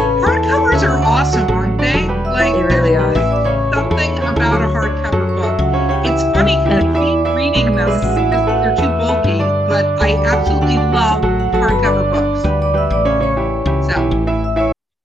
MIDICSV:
0, 0, Header, 1, 4, 480
1, 0, Start_track
1, 0, Key_signature, 2, "major"
1, 0, Tempo, 304260
1, 1619, Time_signature, 4, 2, 24, 8
1, 23233, End_track
2, 0, Start_track
2, 0, Title_t, "Vibraphone"
2, 0, Program_c, 0, 11
2, 0, Note_on_c, 0, 71, 84
2, 0, Note_on_c, 0, 83, 100
2, 405, Note_off_c, 0, 71, 0
2, 439, Note_on_c, 0, 81, 89
2, 443, Note_on_c, 0, 69, 64
2, 455, Note_off_c, 0, 83, 0
2, 543, Note_off_c, 0, 81, 0
2, 546, Note_off_c, 0, 69, 0
2, 690, Note_on_c, 0, 69, 68
2, 690, Note_on_c, 0, 81, 92
2, 1122, Note_off_c, 0, 69, 0
2, 1122, Note_off_c, 0, 81, 0
2, 1158, Note_on_c, 0, 76, 85
2, 1163, Note_on_c, 0, 88, 71
2, 1372, Note_off_c, 0, 76, 0
2, 1375, Note_off_c, 0, 88, 0
2, 1394, Note_on_c, 0, 78, 80
2, 1404, Note_on_c, 0, 66, 62
2, 2282, Note_off_c, 0, 78, 0
2, 2287, Note_off_c, 0, 66, 0
2, 3547, Note_on_c, 0, 76, 101
2, 3566, Note_on_c, 0, 88, 83
2, 3653, Note_off_c, 0, 76, 0
2, 3667, Note_off_c, 0, 88, 0
2, 3799, Note_on_c, 0, 73, 93
2, 3811, Note_on_c, 0, 85, 83
2, 4463, Note_off_c, 0, 85, 0
2, 4504, Note_on_c, 0, 71, 92
2, 4528, Note_off_c, 0, 73, 0
2, 4537, Note_on_c, 0, 83, 68
2, 4964, Note_off_c, 0, 83, 0
2, 4968, Note_on_c, 0, 76, 96
2, 4990, Note_on_c, 0, 88, 77
2, 4993, Note_off_c, 0, 71, 0
2, 5206, Note_off_c, 0, 88, 0
2, 5218, Note_on_c, 0, 74, 86
2, 5219, Note_off_c, 0, 76, 0
2, 5238, Note_on_c, 0, 86, 69
2, 5435, Note_on_c, 0, 73, 88
2, 5439, Note_off_c, 0, 74, 0
2, 5450, Note_off_c, 0, 86, 0
2, 5470, Note_on_c, 0, 85, 68
2, 7061, Note_off_c, 0, 73, 0
2, 7078, Note_off_c, 0, 85, 0
2, 7141, Note_on_c, 0, 73, 84
2, 7158, Note_on_c, 0, 85, 63
2, 8283, Note_off_c, 0, 85, 0
2, 8325, Note_off_c, 0, 73, 0
2, 8343, Note_on_c, 0, 73, 71
2, 8348, Note_on_c, 0, 85, 59
2, 8564, Note_off_c, 0, 85, 0
2, 8573, Note_on_c, 0, 76, 83
2, 8585, Note_off_c, 0, 73, 0
2, 8592, Note_on_c, 0, 88, 56
2, 8681, Note_off_c, 0, 76, 0
2, 8696, Note_off_c, 0, 88, 0
2, 8827, Note_on_c, 0, 78, 90
2, 8838, Note_on_c, 0, 66, 70
2, 9267, Note_off_c, 0, 78, 0
2, 9273, Note_off_c, 0, 66, 0
2, 9321, Note_on_c, 0, 79, 94
2, 9336, Note_on_c, 0, 67, 68
2, 9539, Note_off_c, 0, 67, 0
2, 9548, Note_on_c, 0, 76, 88
2, 9554, Note_off_c, 0, 79, 0
2, 9556, Note_on_c, 0, 88, 67
2, 9988, Note_off_c, 0, 76, 0
2, 9992, Note_off_c, 0, 88, 0
2, 10024, Note_on_c, 0, 76, 79
2, 10042, Note_on_c, 0, 88, 62
2, 10690, Note_off_c, 0, 76, 0
2, 10699, Note_off_c, 0, 88, 0
2, 10991, Note_on_c, 0, 74, 89
2, 11002, Note_on_c, 0, 86, 67
2, 12121, Note_off_c, 0, 74, 0
2, 12126, Note_off_c, 0, 86, 0
2, 12201, Note_on_c, 0, 74, 77
2, 12208, Note_on_c, 0, 86, 64
2, 12412, Note_off_c, 0, 74, 0
2, 12416, Note_off_c, 0, 86, 0
2, 12429, Note_on_c, 0, 76, 80
2, 12440, Note_on_c, 0, 88, 67
2, 12646, Note_off_c, 0, 76, 0
2, 12652, Note_off_c, 0, 88, 0
2, 12678, Note_on_c, 0, 66, 73
2, 12681, Note_on_c, 0, 78, 98
2, 12891, Note_off_c, 0, 66, 0
2, 12900, Note_off_c, 0, 78, 0
2, 12918, Note_on_c, 0, 78, 84
2, 12922, Note_on_c, 0, 66, 62
2, 13133, Note_off_c, 0, 66, 0
2, 13154, Note_off_c, 0, 78, 0
2, 13167, Note_on_c, 0, 76, 92
2, 13170, Note_on_c, 0, 88, 72
2, 13376, Note_off_c, 0, 76, 0
2, 13378, Note_off_c, 0, 88, 0
2, 13399, Note_on_c, 0, 78, 101
2, 13402, Note_on_c, 0, 66, 70
2, 13835, Note_off_c, 0, 78, 0
2, 13837, Note_off_c, 0, 66, 0
2, 13889, Note_on_c, 0, 76, 83
2, 13896, Note_on_c, 0, 88, 66
2, 14544, Note_off_c, 0, 76, 0
2, 14548, Note_off_c, 0, 88, 0
2, 14846, Note_on_c, 0, 74, 96
2, 14847, Note_on_c, 0, 86, 69
2, 15970, Note_off_c, 0, 74, 0
2, 15970, Note_off_c, 0, 86, 0
2, 16048, Note_on_c, 0, 86, 62
2, 16050, Note_on_c, 0, 74, 84
2, 16258, Note_off_c, 0, 86, 0
2, 16259, Note_off_c, 0, 74, 0
2, 16287, Note_on_c, 0, 66, 67
2, 16296, Note_on_c, 0, 78, 82
2, 16497, Note_on_c, 0, 79, 99
2, 16498, Note_off_c, 0, 66, 0
2, 16502, Note_off_c, 0, 78, 0
2, 16504, Note_on_c, 0, 67, 75
2, 16725, Note_off_c, 0, 67, 0
2, 16742, Note_on_c, 0, 78, 95
2, 16745, Note_off_c, 0, 79, 0
2, 16745, Note_on_c, 0, 66, 77
2, 17879, Note_off_c, 0, 78, 0
2, 17880, Note_off_c, 0, 66, 0
2, 17976, Note_on_c, 0, 66, 69
2, 17981, Note_on_c, 0, 78, 90
2, 18183, Note_off_c, 0, 66, 0
2, 18208, Note_off_c, 0, 78, 0
2, 18211, Note_on_c, 0, 69, 74
2, 18214, Note_on_c, 0, 81, 91
2, 18421, Note_off_c, 0, 69, 0
2, 18445, Note_off_c, 0, 81, 0
2, 18465, Note_on_c, 0, 83, 109
2, 18468, Note_on_c, 0, 71, 83
2, 18670, Note_off_c, 0, 71, 0
2, 18690, Note_off_c, 0, 83, 0
2, 18697, Note_on_c, 0, 86, 72
2, 18702, Note_on_c, 0, 74, 87
2, 19817, Note_off_c, 0, 86, 0
2, 19820, Note_off_c, 0, 74, 0
2, 19906, Note_on_c, 0, 86, 68
2, 19910, Note_on_c, 0, 74, 86
2, 20005, Note_off_c, 0, 86, 0
2, 20007, Note_off_c, 0, 74, 0
2, 20150, Note_on_c, 0, 88, 70
2, 20157, Note_on_c, 0, 76, 84
2, 20351, Note_off_c, 0, 88, 0
2, 20377, Note_off_c, 0, 76, 0
2, 20382, Note_on_c, 0, 86, 71
2, 20389, Note_on_c, 0, 74, 94
2, 20811, Note_off_c, 0, 86, 0
2, 20814, Note_off_c, 0, 74, 0
2, 20869, Note_on_c, 0, 85, 66
2, 20873, Note_on_c, 0, 73, 81
2, 22225, Note_off_c, 0, 85, 0
2, 22227, Note_off_c, 0, 73, 0
2, 22785, Note_on_c, 0, 76, 83
2, 22786, Note_on_c, 0, 88, 63
2, 22990, Note_off_c, 0, 76, 0
2, 22991, Note_off_c, 0, 88, 0
2, 23028, Note_on_c, 0, 73, 87
2, 23034, Note_on_c, 0, 85, 62
2, 23233, Note_off_c, 0, 73, 0
2, 23233, Note_off_c, 0, 85, 0
2, 23233, End_track
3, 0, Start_track
3, 0, Title_t, "Grand piano"
3, 0, Program_c, 1, 0
3, 0, Note_on_c, 1, 49, 84
3, 0, Note_on_c, 1, 61, 87
3, 0, Note_on_c, 1, 73, 78
3, 343, Note_off_c, 1, 49, 0
3, 343, Note_off_c, 1, 61, 0
3, 348, Note_off_c, 1, 73, 0
3, 424, Note_on_c, 1, 52, 74
3, 430, Note_on_c, 1, 69, 71
3, 435, Note_on_c, 1, 64, 72
3, 815, Note_off_c, 1, 52, 0
3, 819, Note_off_c, 1, 69, 0
3, 822, Note_off_c, 1, 64, 0
3, 898, Note_on_c, 1, 52, 71
3, 902, Note_on_c, 1, 64, 72
3, 909, Note_on_c, 1, 69, 72
3, 1095, Note_off_c, 1, 52, 0
3, 1098, Note_off_c, 1, 64, 0
3, 1102, Note_off_c, 1, 69, 0
3, 1128, Note_on_c, 1, 49, 81
3, 1133, Note_on_c, 1, 61, 85
3, 1145, Note_on_c, 1, 73, 75
3, 1526, Note_off_c, 1, 49, 0
3, 1529, Note_off_c, 1, 61, 0
3, 1536, Note_off_c, 1, 73, 0
3, 1609, Note_on_c, 1, 50, 79
3, 1612, Note_on_c, 1, 74, 79
3, 1615, Note_on_c, 1, 62, 78
3, 2006, Note_off_c, 1, 50, 0
3, 2008, Note_off_c, 1, 74, 0
3, 2009, Note_off_c, 1, 62, 0
3, 2090, Note_on_c, 1, 54, 66
3, 2094, Note_on_c, 1, 66, 67
3, 2101, Note_on_c, 1, 69, 67
3, 2290, Note_off_c, 1, 54, 0
3, 2292, Note_off_c, 1, 66, 0
3, 2296, Note_off_c, 1, 69, 0
3, 2338, Note_on_c, 1, 54, 72
3, 2343, Note_on_c, 1, 66, 68
3, 2348, Note_on_c, 1, 69, 69
3, 2731, Note_off_c, 1, 54, 0
3, 2734, Note_off_c, 1, 66, 0
3, 2737, Note_off_c, 1, 69, 0
3, 2816, Note_on_c, 1, 50, 87
3, 2819, Note_on_c, 1, 62, 87
3, 2828, Note_on_c, 1, 74, 88
3, 3013, Note_off_c, 1, 50, 0
3, 3015, Note_off_c, 1, 62, 0
3, 3020, Note_off_c, 1, 74, 0
3, 3057, Note_on_c, 1, 54, 74
3, 3064, Note_on_c, 1, 66, 72
3, 3068, Note_on_c, 1, 69, 73
3, 3253, Note_off_c, 1, 54, 0
3, 3258, Note_off_c, 1, 66, 0
3, 3260, Note_off_c, 1, 69, 0
3, 3288, Note_on_c, 1, 55, 77
3, 3293, Note_on_c, 1, 67, 76
3, 3297, Note_on_c, 1, 71, 77
3, 3684, Note_off_c, 1, 55, 0
3, 3687, Note_off_c, 1, 67, 0
3, 3690, Note_off_c, 1, 71, 0
3, 3779, Note_on_c, 1, 52, 85
3, 3782, Note_on_c, 1, 76, 87
3, 3790, Note_on_c, 1, 64, 78
3, 4171, Note_off_c, 1, 52, 0
3, 4173, Note_off_c, 1, 76, 0
3, 4177, Note_off_c, 1, 64, 0
3, 4254, Note_on_c, 1, 55, 71
3, 4259, Note_on_c, 1, 67, 70
3, 4267, Note_on_c, 1, 71, 76
3, 4648, Note_off_c, 1, 55, 0
3, 4651, Note_off_c, 1, 67, 0
3, 4656, Note_off_c, 1, 71, 0
3, 4712, Note_on_c, 1, 55, 83
3, 4713, Note_on_c, 1, 67, 74
3, 4725, Note_on_c, 1, 71, 73
3, 4918, Note_off_c, 1, 55, 0
3, 4919, Note_off_c, 1, 67, 0
3, 4925, Note_off_c, 1, 71, 0
3, 4971, Note_on_c, 1, 52, 84
3, 4971, Note_on_c, 1, 64, 78
3, 4977, Note_on_c, 1, 76, 85
3, 5365, Note_off_c, 1, 52, 0
3, 5366, Note_off_c, 1, 64, 0
3, 5369, Note_off_c, 1, 76, 0
3, 5445, Note_on_c, 1, 49, 86
3, 5446, Note_on_c, 1, 61, 80
3, 5449, Note_on_c, 1, 73, 83
3, 5842, Note_off_c, 1, 49, 0
3, 5843, Note_off_c, 1, 61, 0
3, 5844, Note_off_c, 1, 73, 0
3, 5918, Note_on_c, 1, 52, 69
3, 5924, Note_on_c, 1, 64, 67
3, 5932, Note_on_c, 1, 69, 70
3, 6121, Note_off_c, 1, 52, 0
3, 6124, Note_off_c, 1, 64, 0
3, 6130, Note_off_c, 1, 69, 0
3, 6155, Note_on_c, 1, 52, 73
3, 6165, Note_on_c, 1, 64, 80
3, 6169, Note_on_c, 1, 69, 74
3, 6556, Note_off_c, 1, 52, 0
3, 6562, Note_off_c, 1, 64, 0
3, 6564, Note_off_c, 1, 69, 0
3, 6635, Note_on_c, 1, 49, 83
3, 6652, Note_on_c, 1, 61, 87
3, 6653, Note_on_c, 1, 73, 86
3, 6839, Note_off_c, 1, 49, 0
3, 6849, Note_off_c, 1, 61, 0
3, 6850, Note_off_c, 1, 73, 0
3, 6873, Note_on_c, 1, 52, 73
3, 6881, Note_on_c, 1, 64, 73
3, 6886, Note_on_c, 1, 69, 70
3, 7078, Note_off_c, 1, 52, 0
3, 7083, Note_off_c, 1, 64, 0
3, 7086, Note_off_c, 1, 69, 0
3, 7119, Note_on_c, 1, 54, 76
3, 7120, Note_on_c, 1, 66, 76
3, 7133, Note_on_c, 1, 69, 75
3, 7321, Note_off_c, 1, 54, 0
3, 7322, Note_off_c, 1, 66, 0
3, 7330, Note_off_c, 1, 69, 0
3, 7601, Note_on_c, 1, 50, 79
3, 7607, Note_on_c, 1, 62, 81
3, 7613, Note_on_c, 1, 73, 80
3, 7999, Note_off_c, 1, 50, 0
3, 8003, Note_off_c, 1, 62, 0
3, 8006, Note_off_c, 1, 73, 0
3, 8082, Note_on_c, 1, 54, 71
3, 8085, Note_on_c, 1, 66, 69
3, 8089, Note_on_c, 1, 69, 75
3, 8480, Note_off_c, 1, 54, 0
3, 8482, Note_off_c, 1, 66, 0
3, 8484, Note_off_c, 1, 69, 0
3, 8556, Note_on_c, 1, 54, 76
3, 8563, Note_on_c, 1, 69, 74
3, 8566, Note_on_c, 1, 66, 68
3, 8957, Note_off_c, 1, 54, 0
3, 8961, Note_off_c, 1, 69, 0
3, 8962, Note_off_c, 1, 66, 0
3, 9043, Note_on_c, 1, 49, 82
3, 9048, Note_on_c, 1, 61, 75
3, 9051, Note_on_c, 1, 73, 82
3, 9244, Note_off_c, 1, 49, 0
3, 9247, Note_off_c, 1, 61, 0
3, 9249, Note_off_c, 1, 73, 0
3, 9283, Note_on_c, 1, 49, 82
3, 9290, Note_on_c, 1, 61, 81
3, 9291, Note_on_c, 1, 73, 80
3, 9484, Note_off_c, 1, 49, 0
3, 9489, Note_off_c, 1, 61, 0
3, 9489, Note_off_c, 1, 73, 0
3, 9533, Note_on_c, 1, 52, 70
3, 9537, Note_on_c, 1, 64, 72
3, 9537, Note_on_c, 1, 67, 72
3, 9927, Note_off_c, 1, 52, 0
3, 9929, Note_off_c, 1, 64, 0
3, 9929, Note_off_c, 1, 67, 0
3, 10012, Note_on_c, 1, 52, 74
3, 10018, Note_on_c, 1, 64, 73
3, 10023, Note_on_c, 1, 67, 74
3, 10407, Note_off_c, 1, 52, 0
3, 10410, Note_off_c, 1, 64, 0
3, 10413, Note_off_c, 1, 67, 0
3, 10495, Note_on_c, 1, 52, 75
3, 10502, Note_on_c, 1, 64, 80
3, 10504, Note_on_c, 1, 67, 76
3, 10889, Note_off_c, 1, 52, 0
3, 10893, Note_off_c, 1, 64, 0
3, 10894, Note_off_c, 1, 67, 0
3, 10953, Note_on_c, 1, 52, 83
3, 10962, Note_on_c, 1, 76, 91
3, 10966, Note_on_c, 1, 64, 78
3, 11356, Note_off_c, 1, 52, 0
3, 11361, Note_off_c, 1, 76, 0
3, 11363, Note_off_c, 1, 64, 0
3, 11436, Note_on_c, 1, 52, 82
3, 11436, Note_on_c, 1, 64, 87
3, 11447, Note_on_c, 1, 76, 83
3, 11837, Note_off_c, 1, 52, 0
3, 11838, Note_off_c, 1, 64, 0
3, 11844, Note_off_c, 1, 76, 0
3, 11907, Note_on_c, 1, 56, 75
3, 11918, Note_on_c, 1, 68, 69
3, 11919, Note_on_c, 1, 71, 70
3, 12313, Note_off_c, 1, 56, 0
3, 12319, Note_off_c, 1, 68, 0
3, 12319, Note_off_c, 1, 71, 0
3, 12416, Note_on_c, 1, 68, 81
3, 12417, Note_on_c, 1, 56, 76
3, 12422, Note_on_c, 1, 71, 74
3, 12810, Note_off_c, 1, 56, 0
3, 12810, Note_off_c, 1, 68, 0
3, 12813, Note_off_c, 1, 71, 0
3, 12872, Note_on_c, 1, 52, 82
3, 12881, Note_on_c, 1, 64, 78
3, 12891, Note_on_c, 1, 76, 84
3, 13079, Note_off_c, 1, 52, 0
3, 13084, Note_off_c, 1, 64, 0
3, 13090, Note_off_c, 1, 76, 0
3, 13111, Note_on_c, 1, 52, 80
3, 13118, Note_on_c, 1, 64, 78
3, 13125, Note_on_c, 1, 76, 85
3, 13318, Note_off_c, 1, 52, 0
3, 13322, Note_off_c, 1, 64, 0
3, 13327, Note_off_c, 1, 76, 0
3, 13359, Note_on_c, 1, 57, 74
3, 13365, Note_on_c, 1, 69, 79
3, 13366, Note_on_c, 1, 71, 76
3, 13760, Note_off_c, 1, 57, 0
3, 13763, Note_off_c, 1, 69, 0
3, 13764, Note_off_c, 1, 71, 0
3, 13852, Note_on_c, 1, 57, 70
3, 13852, Note_on_c, 1, 69, 74
3, 13860, Note_on_c, 1, 71, 78
3, 14248, Note_off_c, 1, 57, 0
3, 14248, Note_off_c, 1, 69, 0
3, 14253, Note_off_c, 1, 71, 0
3, 14332, Note_on_c, 1, 57, 70
3, 14335, Note_on_c, 1, 69, 77
3, 14338, Note_on_c, 1, 71, 77
3, 14728, Note_off_c, 1, 57, 0
3, 14730, Note_off_c, 1, 69, 0
3, 14731, Note_off_c, 1, 71, 0
3, 14806, Note_on_c, 1, 50, 73
3, 14818, Note_on_c, 1, 62, 76
3, 14828, Note_on_c, 1, 74, 84
3, 15205, Note_off_c, 1, 50, 0
3, 15212, Note_off_c, 1, 62, 0
3, 15218, Note_off_c, 1, 74, 0
3, 15305, Note_on_c, 1, 50, 79
3, 15307, Note_on_c, 1, 62, 78
3, 15317, Note_on_c, 1, 74, 76
3, 15696, Note_off_c, 1, 50, 0
3, 15697, Note_off_c, 1, 62, 0
3, 15703, Note_off_c, 1, 74, 0
3, 15782, Note_on_c, 1, 55, 79
3, 15787, Note_on_c, 1, 67, 69
3, 15789, Note_on_c, 1, 69, 72
3, 16174, Note_off_c, 1, 55, 0
3, 16177, Note_off_c, 1, 67, 0
3, 16179, Note_off_c, 1, 69, 0
3, 16269, Note_on_c, 1, 55, 71
3, 16274, Note_on_c, 1, 67, 71
3, 16288, Note_on_c, 1, 69, 77
3, 16659, Note_off_c, 1, 55, 0
3, 16662, Note_off_c, 1, 67, 0
3, 16670, Note_off_c, 1, 69, 0
3, 16747, Note_on_c, 1, 50, 87
3, 16756, Note_on_c, 1, 62, 84
3, 16759, Note_on_c, 1, 74, 80
3, 16941, Note_off_c, 1, 50, 0
3, 16946, Note_off_c, 1, 62, 0
3, 16948, Note_off_c, 1, 74, 0
3, 16986, Note_on_c, 1, 50, 73
3, 16989, Note_on_c, 1, 62, 81
3, 16995, Note_on_c, 1, 74, 81
3, 17181, Note_off_c, 1, 50, 0
3, 17182, Note_off_c, 1, 62, 0
3, 17186, Note_off_c, 1, 74, 0
3, 17230, Note_on_c, 1, 54, 68
3, 17233, Note_on_c, 1, 66, 71
3, 17244, Note_on_c, 1, 69, 70
3, 17620, Note_off_c, 1, 54, 0
3, 17622, Note_off_c, 1, 66, 0
3, 17628, Note_off_c, 1, 69, 0
3, 17711, Note_on_c, 1, 54, 74
3, 17716, Note_on_c, 1, 66, 78
3, 17718, Note_on_c, 1, 69, 80
3, 18101, Note_off_c, 1, 54, 0
3, 18104, Note_off_c, 1, 66, 0
3, 18105, Note_off_c, 1, 69, 0
3, 18193, Note_on_c, 1, 54, 76
3, 18198, Note_on_c, 1, 69, 72
3, 18202, Note_on_c, 1, 66, 82
3, 18582, Note_off_c, 1, 54, 0
3, 18585, Note_off_c, 1, 69, 0
3, 18587, Note_off_c, 1, 66, 0
3, 18677, Note_on_c, 1, 50, 83
3, 18680, Note_on_c, 1, 62, 80
3, 18686, Note_on_c, 1, 74, 84
3, 19065, Note_off_c, 1, 50, 0
3, 19066, Note_off_c, 1, 62, 0
3, 19070, Note_off_c, 1, 74, 0
3, 19136, Note_on_c, 1, 50, 84
3, 19148, Note_on_c, 1, 74, 89
3, 19150, Note_on_c, 1, 62, 77
3, 19533, Note_off_c, 1, 50, 0
3, 19539, Note_off_c, 1, 74, 0
3, 19541, Note_off_c, 1, 62, 0
3, 19621, Note_on_c, 1, 55, 77
3, 19630, Note_on_c, 1, 67, 72
3, 19634, Note_on_c, 1, 71, 78
3, 20016, Note_off_c, 1, 55, 0
3, 20021, Note_off_c, 1, 67, 0
3, 20023, Note_off_c, 1, 71, 0
3, 20093, Note_on_c, 1, 55, 76
3, 20098, Note_on_c, 1, 67, 76
3, 20106, Note_on_c, 1, 71, 75
3, 20491, Note_off_c, 1, 55, 0
3, 20494, Note_off_c, 1, 67, 0
3, 20499, Note_off_c, 1, 71, 0
3, 20584, Note_on_c, 1, 49, 86
3, 20592, Note_on_c, 1, 61, 84
3, 20594, Note_on_c, 1, 73, 90
3, 20781, Note_off_c, 1, 49, 0
3, 20785, Note_off_c, 1, 61, 0
3, 20787, Note_off_c, 1, 73, 0
3, 20826, Note_on_c, 1, 49, 83
3, 20828, Note_on_c, 1, 61, 76
3, 20836, Note_on_c, 1, 73, 78
3, 21022, Note_off_c, 1, 49, 0
3, 21023, Note_off_c, 1, 61, 0
3, 21028, Note_off_c, 1, 73, 0
3, 21089, Note_on_c, 1, 52, 77
3, 21089, Note_on_c, 1, 67, 71
3, 21093, Note_on_c, 1, 64, 73
3, 21472, Note_off_c, 1, 52, 0
3, 21472, Note_off_c, 1, 67, 0
3, 21475, Note_off_c, 1, 64, 0
3, 21549, Note_on_c, 1, 52, 74
3, 21563, Note_on_c, 1, 64, 72
3, 21563, Note_on_c, 1, 67, 70
3, 21941, Note_off_c, 1, 52, 0
3, 21949, Note_off_c, 1, 64, 0
3, 21949, Note_off_c, 1, 67, 0
3, 22029, Note_on_c, 1, 64, 76
3, 22030, Note_on_c, 1, 52, 81
3, 22032, Note_on_c, 1, 67, 70
3, 22421, Note_off_c, 1, 64, 0
3, 22422, Note_off_c, 1, 52, 0
3, 22423, Note_off_c, 1, 67, 0
3, 22509, Note_on_c, 1, 52, 75
3, 22514, Note_on_c, 1, 64, 82
3, 22518, Note_on_c, 1, 76, 86
3, 22705, Note_off_c, 1, 52, 0
3, 22707, Note_off_c, 1, 64, 0
3, 22710, Note_off_c, 1, 76, 0
3, 22968, Note_on_c, 1, 52, 84
3, 22972, Note_on_c, 1, 64, 86
3, 22987, Note_on_c, 1, 76, 81
3, 23233, Note_off_c, 1, 52, 0
3, 23233, Note_off_c, 1, 64, 0
3, 23233, Note_off_c, 1, 76, 0
3, 23233, End_track
4, 0, Start_track
4, 0, Title_t, "Fretless electric bass"
4, 0, Program_c, 2, 35
4, 0, Note_on_c, 2, 33, 84
4, 331, Note_off_c, 2, 33, 0
4, 414, Note_on_c, 2, 40, 87
4, 1086, Note_off_c, 2, 40, 0
4, 1134, Note_on_c, 2, 38, 88
4, 2248, Note_off_c, 2, 38, 0
4, 2339, Note_on_c, 2, 33, 92
4, 3007, Note_off_c, 2, 33, 0
4, 3052, Note_on_c, 2, 28, 96
4, 4166, Note_off_c, 2, 28, 0
4, 4253, Note_on_c, 2, 35, 93
4, 4923, Note_off_c, 2, 35, 0
4, 4970, Note_on_c, 2, 33, 96
4, 6084, Note_off_c, 2, 33, 0
4, 6166, Note_on_c, 2, 40, 97
4, 6839, Note_off_c, 2, 40, 0
4, 6882, Note_on_c, 2, 38, 96
4, 8000, Note_off_c, 2, 38, 0
4, 8082, Note_on_c, 2, 42, 88
4, 8757, Note_off_c, 2, 42, 0
4, 8812, Note_on_c, 2, 37, 96
4, 9926, Note_off_c, 2, 37, 0
4, 10012, Note_on_c, 2, 37, 87
4, 10460, Note_off_c, 2, 37, 0
4, 10495, Note_on_c, 2, 38, 69
4, 10718, Note_off_c, 2, 38, 0
4, 10741, Note_on_c, 2, 40, 90
4, 11851, Note_off_c, 2, 40, 0
4, 11925, Note_on_c, 2, 35, 84
4, 12600, Note_off_c, 2, 35, 0
4, 12657, Note_on_c, 2, 33, 90
4, 13770, Note_off_c, 2, 33, 0
4, 13855, Note_on_c, 2, 40, 86
4, 14526, Note_off_c, 2, 40, 0
4, 14580, Note_on_c, 2, 43, 91
4, 15693, Note_off_c, 2, 43, 0
4, 15795, Note_on_c, 2, 38, 89
4, 16458, Note_off_c, 2, 38, 0
4, 16510, Note_on_c, 2, 38, 84
4, 17619, Note_off_c, 2, 38, 0
4, 17708, Note_on_c, 2, 33, 83
4, 18151, Note_off_c, 2, 33, 0
4, 18180, Note_on_c, 2, 33, 70
4, 18404, Note_off_c, 2, 33, 0
4, 18430, Note_on_c, 2, 31, 98
4, 19540, Note_off_c, 2, 31, 0
4, 19629, Note_on_c, 2, 38, 97
4, 20296, Note_off_c, 2, 38, 0
4, 20357, Note_on_c, 2, 33, 97
4, 21464, Note_off_c, 2, 33, 0
4, 21543, Note_on_c, 2, 37, 98
4, 21991, Note_off_c, 2, 37, 0
4, 22022, Note_on_c, 2, 35, 65
4, 22246, Note_off_c, 2, 35, 0
4, 22264, Note_on_c, 2, 33, 96
4, 23233, Note_off_c, 2, 33, 0
4, 23233, End_track
0, 0, End_of_file